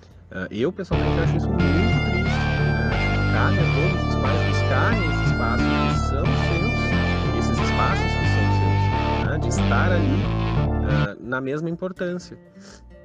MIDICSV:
0, 0, Header, 1, 5, 480
1, 0, Start_track
1, 0, Key_signature, -1, "minor"
1, 0, Tempo, 665927
1, 665, Time_signature, 4, 2, 24, 8
1, 7972, End_track
2, 0, Start_track
2, 0, Title_t, "Lead electric guitar"
2, 0, Program_c, 0, 29
2, 1151, Note_on_c, 0, 77, 95
2, 1628, Note_on_c, 0, 79, 100
2, 1644, Note_off_c, 0, 77, 0
2, 2110, Note_on_c, 0, 77, 96
2, 2123, Note_off_c, 0, 79, 0
2, 2258, Note_off_c, 0, 77, 0
2, 2273, Note_on_c, 0, 77, 93
2, 2424, Note_off_c, 0, 77, 0
2, 2427, Note_on_c, 0, 74, 92
2, 3060, Note_off_c, 0, 74, 0
2, 3069, Note_on_c, 0, 74, 87
2, 3520, Note_off_c, 0, 74, 0
2, 3552, Note_on_c, 0, 77, 90
2, 4158, Note_off_c, 0, 77, 0
2, 4158, Note_on_c, 0, 76, 90
2, 4482, Note_off_c, 0, 76, 0
2, 4508, Note_on_c, 0, 74, 91
2, 4984, Note_off_c, 0, 74, 0
2, 4992, Note_on_c, 0, 74, 83
2, 5468, Note_on_c, 0, 69, 85
2, 5484, Note_off_c, 0, 74, 0
2, 5702, Note_off_c, 0, 69, 0
2, 5710, Note_on_c, 0, 69, 75
2, 6639, Note_off_c, 0, 69, 0
2, 7972, End_track
3, 0, Start_track
3, 0, Title_t, "Tonewheel organ"
3, 0, Program_c, 1, 16
3, 668, Note_on_c, 1, 57, 80
3, 670, Note_on_c, 1, 62, 72
3, 671, Note_on_c, 1, 69, 92
3, 674, Note_on_c, 1, 65, 75
3, 896, Note_off_c, 1, 57, 0
3, 897, Note_off_c, 1, 62, 0
3, 897, Note_off_c, 1, 69, 0
3, 899, Note_off_c, 1, 65, 0
3, 1027, Note_on_c, 1, 62, 65
3, 1029, Note_on_c, 1, 57, 69
3, 1029, Note_on_c, 1, 65, 66
3, 1034, Note_on_c, 1, 69, 77
3, 1561, Note_off_c, 1, 62, 0
3, 1562, Note_off_c, 1, 57, 0
3, 1562, Note_off_c, 1, 65, 0
3, 1565, Note_off_c, 1, 69, 0
3, 1859, Note_on_c, 1, 57, 60
3, 1860, Note_on_c, 1, 62, 63
3, 1861, Note_on_c, 1, 65, 58
3, 1867, Note_on_c, 1, 69, 72
3, 2321, Note_off_c, 1, 57, 0
3, 2322, Note_off_c, 1, 62, 0
3, 2322, Note_off_c, 1, 65, 0
3, 2325, Note_off_c, 1, 69, 0
3, 2587, Note_on_c, 1, 57, 67
3, 2593, Note_on_c, 1, 62, 62
3, 2593, Note_on_c, 1, 65, 64
3, 2595, Note_on_c, 1, 69, 72
3, 2817, Note_off_c, 1, 57, 0
3, 2819, Note_off_c, 1, 62, 0
3, 2820, Note_off_c, 1, 65, 0
3, 2821, Note_off_c, 1, 69, 0
3, 2952, Note_on_c, 1, 57, 72
3, 2954, Note_on_c, 1, 62, 62
3, 2955, Note_on_c, 1, 69, 79
3, 2960, Note_on_c, 1, 65, 61
3, 3484, Note_off_c, 1, 57, 0
3, 3485, Note_off_c, 1, 62, 0
3, 3486, Note_off_c, 1, 69, 0
3, 3488, Note_off_c, 1, 65, 0
3, 3790, Note_on_c, 1, 57, 65
3, 3792, Note_on_c, 1, 62, 62
3, 3794, Note_on_c, 1, 67, 77
3, 3796, Note_on_c, 1, 65, 62
3, 4247, Note_off_c, 1, 57, 0
3, 4248, Note_off_c, 1, 62, 0
3, 4249, Note_off_c, 1, 67, 0
3, 4250, Note_off_c, 1, 65, 0
3, 4502, Note_on_c, 1, 57, 68
3, 4505, Note_on_c, 1, 62, 63
3, 4508, Note_on_c, 1, 65, 65
3, 4509, Note_on_c, 1, 69, 70
3, 4734, Note_off_c, 1, 57, 0
3, 4736, Note_off_c, 1, 62, 0
3, 4737, Note_off_c, 1, 65, 0
3, 4737, Note_off_c, 1, 69, 0
3, 4875, Note_on_c, 1, 62, 66
3, 4877, Note_on_c, 1, 57, 73
3, 4877, Note_on_c, 1, 72, 82
3, 4878, Note_on_c, 1, 65, 64
3, 5405, Note_off_c, 1, 62, 0
3, 5406, Note_off_c, 1, 57, 0
3, 5406, Note_off_c, 1, 65, 0
3, 5406, Note_off_c, 1, 72, 0
3, 5703, Note_on_c, 1, 62, 57
3, 5705, Note_on_c, 1, 57, 64
3, 5706, Note_on_c, 1, 65, 60
3, 5710, Note_on_c, 1, 69, 74
3, 6162, Note_off_c, 1, 62, 0
3, 6163, Note_off_c, 1, 57, 0
3, 6163, Note_off_c, 1, 65, 0
3, 6166, Note_off_c, 1, 69, 0
3, 6432, Note_on_c, 1, 57, 80
3, 6432, Note_on_c, 1, 69, 90
3, 6434, Note_on_c, 1, 62, 77
3, 6434, Note_on_c, 1, 65, 76
3, 6658, Note_off_c, 1, 57, 0
3, 6658, Note_off_c, 1, 65, 0
3, 6658, Note_off_c, 1, 69, 0
3, 6659, Note_off_c, 1, 62, 0
3, 6791, Note_on_c, 1, 62, 78
3, 6792, Note_on_c, 1, 57, 82
3, 6792, Note_on_c, 1, 65, 80
3, 6800, Note_on_c, 1, 72, 92
3, 7321, Note_off_c, 1, 57, 0
3, 7321, Note_off_c, 1, 62, 0
3, 7321, Note_off_c, 1, 65, 0
3, 7325, Note_off_c, 1, 72, 0
3, 7615, Note_on_c, 1, 57, 72
3, 7617, Note_on_c, 1, 65, 73
3, 7620, Note_on_c, 1, 69, 82
3, 7623, Note_on_c, 1, 62, 71
3, 7972, Note_off_c, 1, 57, 0
3, 7972, Note_off_c, 1, 62, 0
3, 7972, Note_off_c, 1, 65, 0
3, 7972, Note_off_c, 1, 69, 0
3, 7972, End_track
4, 0, Start_track
4, 0, Title_t, "Distorted electric guitar"
4, 0, Program_c, 2, 30
4, 663, Note_on_c, 2, 38, 93
4, 896, Note_off_c, 2, 38, 0
4, 905, Note_on_c, 2, 38, 67
4, 1098, Note_off_c, 2, 38, 0
4, 1148, Note_on_c, 2, 41, 93
4, 1381, Note_off_c, 2, 41, 0
4, 1385, Note_on_c, 2, 38, 72
4, 1578, Note_off_c, 2, 38, 0
4, 1626, Note_on_c, 2, 38, 92
4, 1858, Note_off_c, 2, 38, 0
4, 1866, Note_on_c, 2, 38, 70
4, 2059, Note_off_c, 2, 38, 0
4, 2104, Note_on_c, 2, 43, 94
4, 2579, Note_off_c, 2, 43, 0
4, 2585, Note_on_c, 2, 38, 95
4, 2820, Note_off_c, 2, 38, 0
4, 2829, Note_on_c, 2, 38, 74
4, 3021, Note_off_c, 2, 38, 0
4, 3068, Note_on_c, 2, 43, 91
4, 3540, Note_off_c, 2, 43, 0
4, 3543, Note_on_c, 2, 45, 91
4, 3779, Note_off_c, 2, 45, 0
4, 3790, Note_on_c, 2, 38, 75
4, 3981, Note_off_c, 2, 38, 0
4, 4025, Note_on_c, 2, 50, 93
4, 4260, Note_off_c, 2, 50, 0
4, 4265, Note_on_c, 2, 38, 68
4, 4459, Note_off_c, 2, 38, 0
4, 4505, Note_on_c, 2, 38, 99
4, 4740, Note_off_c, 2, 38, 0
4, 4748, Note_on_c, 2, 38, 73
4, 4940, Note_off_c, 2, 38, 0
4, 4985, Note_on_c, 2, 41, 92
4, 5220, Note_off_c, 2, 41, 0
4, 5225, Note_on_c, 2, 38, 67
4, 5418, Note_off_c, 2, 38, 0
4, 5459, Note_on_c, 2, 38, 87
4, 5689, Note_off_c, 2, 38, 0
4, 5698, Note_on_c, 2, 38, 69
4, 5895, Note_off_c, 2, 38, 0
4, 5936, Note_on_c, 2, 43, 100
4, 6414, Note_off_c, 2, 43, 0
4, 6426, Note_on_c, 2, 38, 95
4, 6653, Note_off_c, 2, 38, 0
4, 6661, Note_on_c, 2, 38, 70
4, 6856, Note_off_c, 2, 38, 0
4, 6901, Note_on_c, 2, 43, 88
4, 7375, Note_off_c, 2, 43, 0
4, 7380, Note_on_c, 2, 45, 87
4, 7610, Note_off_c, 2, 45, 0
4, 7613, Note_on_c, 2, 38, 70
4, 7810, Note_off_c, 2, 38, 0
4, 7855, Note_on_c, 2, 50, 91
4, 7972, Note_off_c, 2, 50, 0
4, 7972, End_track
5, 0, Start_track
5, 0, Title_t, "Picked electric bass"
5, 0, Program_c, 3, 34
5, 665, Note_on_c, 3, 26, 78
5, 889, Note_off_c, 3, 26, 0
5, 910, Note_on_c, 3, 26, 72
5, 1132, Note_off_c, 3, 26, 0
5, 1148, Note_on_c, 3, 29, 83
5, 1371, Note_off_c, 3, 29, 0
5, 1391, Note_on_c, 3, 26, 72
5, 1613, Note_off_c, 3, 26, 0
5, 1627, Note_on_c, 3, 26, 86
5, 1851, Note_off_c, 3, 26, 0
5, 1867, Note_on_c, 3, 26, 78
5, 2091, Note_off_c, 3, 26, 0
5, 2102, Note_on_c, 3, 31, 88
5, 2556, Note_off_c, 3, 31, 0
5, 2587, Note_on_c, 3, 26, 82
5, 2811, Note_off_c, 3, 26, 0
5, 2826, Note_on_c, 3, 26, 75
5, 3051, Note_off_c, 3, 26, 0
5, 3067, Note_on_c, 3, 31, 87
5, 3519, Note_off_c, 3, 31, 0
5, 3547, Note_on_c, 3, 33, 86
5, 3771, Note_off_c, 3, 33, 0
5, 3795, Note_on_c, 3, 26, 77
5, 4015, Note_off_c, 3, 26, 0
5, 4033, Note_on_c, 3, 38, 85
5, 4254, Note_off_c, 3, 38, 0
5, 4274, Note_on_c, 3, 26, 78
5, 4495, Note_off_c, 3, 26, 0
5, 4514, Note_on_c, 3, 26, 83
5, 4735, Note_off_c, 3, 26, 0
5, 4751, Note_on_c, 3, 26, 73
5, 4973, Note_off_c, 3, 26, 0
5, 4995, Note_on_c, 3, 29, 85
5, 5215, Note_off_c, 3, 29, 0
5, 5239, Note_on_c, 3, 26, 73
5, 5457, Note_off_c, 3, 26, 0
5, 5471, Note_on_c, 3, 26, 90
5, 5693, Note_off_c, 3, 26, 0
5, 5707, Note_on_c, 3, 26, 76
5, 5930, Note_off_c, 3, 26, 0
5, 5944, Note_on_c, 3, 31, 92
5, 6396, Note_off_c, 3, 31, 0
5, 6428, Note_on_c, 3, 26, 87
5, 6650, Note_off_c, 3, 26, 0
5, 6667, Note_on_c, 3, 26, 75
5, 6889, Note_off_c, 3, 26, 0
5, 6902, Note_on_c, 3, 31, 83
5, 7354, Note_off_c, 3, 31, 0
5, 7386, Note_on_c, 3, 33, 83
5, 7608, Note_off_c, 3, 33, 0
5, 7622, Note_on_c, 3, 26, 74
5, 7846, Note_off_c, 3, 26, 0
5, 7867, Note_on_c, 3, 38, 84
5, 7972, Note_off_c, 3, 38, 0
5, 7972, End_track
0, 0, End_of_file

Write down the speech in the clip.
Uh, eu pessoalmente acho isso muito triste. Né? Acho que cabe a todos os pais buscarem esse espaço que são seus, esses espaços que são seus, né? de estar ali uh, na mesma importância.